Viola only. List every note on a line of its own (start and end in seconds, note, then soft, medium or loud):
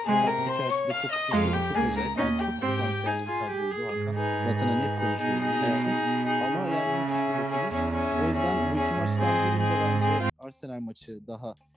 0.07 0.27 G#3 soft
1.32 1.52 G#3 soft
1.74 1.95 A#3 soft
2.17 2.38 C#4 soft
2.61 2.82 C4 soft
3.05 3.13 D#4 soft
3.27 3.48 F4 soft
3.49 3.72 G4 soft
3.71 3.93 G#4 soft
4.14 4.56 D#4 soft
4.57 4.98 D#4 soft
4.99 5.19 D#4 soft
5.20 5.41 D#4 soft
5.41 5.83 D#4 soft
5.84 6.25 D#4 soft
6.26 6.46 D#4 soft
6.68 7.09 C#4 soft
7.10 7.51 C#4 soft
7.51 7.72 C#4 soft
7.73 7.92 C#4 soft
7.93 8.34 C#4 medium
8.35 8.75 C#4 soft
8.77 8.97 C#4 medium
9.18 9.59 C4 medium
9.60 10.00 C4 soft
10.01 10.20 C4 medium
10.21 10.30 C4 medium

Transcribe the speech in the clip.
katkı Chelsea'de çok kısa sürede çok acayip. Ben çok potansiyelli bir kadroydu Hakan. Zaten hani hep konuşuyoruz biliyorsun. Ama yani müthiş bir dokunuş. O yüzden bu iki maçtan birinde bence Arsenal maçı daha